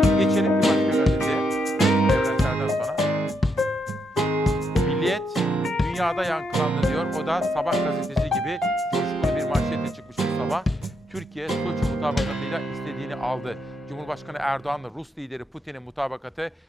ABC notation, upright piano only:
X:1
M:4/4
L:1/16
Q:1/4=101
K:Cm
V:1 name="Upright piano"
E3 E6 z4 z c2- | c2 e2 d4 c4 A4 | B2 A8 z4 c2- | c2 e2 d3 e g2 f4 e2- |
e12- e2 z2 | c16 |]